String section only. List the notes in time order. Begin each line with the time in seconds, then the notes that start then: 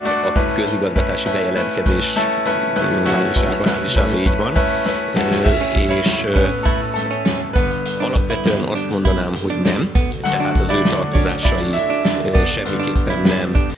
5.46 A2 E3 C#4 A4
7.55 G2 D3 B3 G4
9.95 D2 A3 F#4
12.35 G2 B3 G4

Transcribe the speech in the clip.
a közigazgatási bejelentkezés mm, fázisába, fázisába így van, és alapvetően azt mondanám, hogy nem, tehát az ő tartozásai semmiképpen nem